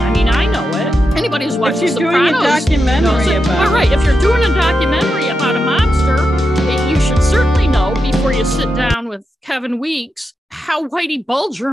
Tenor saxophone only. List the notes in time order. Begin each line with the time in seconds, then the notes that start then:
Already playing: F4
0.27 A4
0.34 G4
3.08 D#4
3.46 F4
3.78 F#4
3.85 G4
4.24 A#4
4.63 C5
5.02 A#4
5.41 A#4
5.79 A4
6.32 F4
6.39 F#4
6.96 D4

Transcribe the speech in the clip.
I mean, I know it. Anybody who's watched if you're The doing a documentary knows it. about All right, it, if you're doing a documentary about a mobster, it, you should certainly know before you sit down with Kevin Weeks how Whitey Bulger